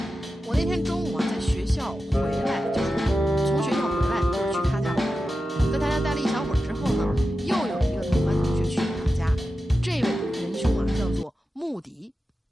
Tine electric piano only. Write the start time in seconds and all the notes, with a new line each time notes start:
Already playing: F3 A#3 C4 A4
0.50 G3 A#3
0.55 C#4 A4
2.43 C#5 G5
2.64 A#4 E5
2.75 G4 C#5
2.96 E4 A4
3.03 F3 C4
3.08 E4 G4
4.63 F3 C4 F#4 E5
4.73 G4
5.56 D#3 A3
5.61 C4 G4
6.82 F#3 A#3
6.87 C4 G#4
7.49 D#5 G#5
7.70 C5 F5
7.81 A#4 D#5
8.01 F#4 C5
8.08 F3 A#3
8.13 C4 A4
10.02 D4 G4
10.22 E4 A4
10.54 G4 C5
10.62 G3 A#3
10.67 C#4 A4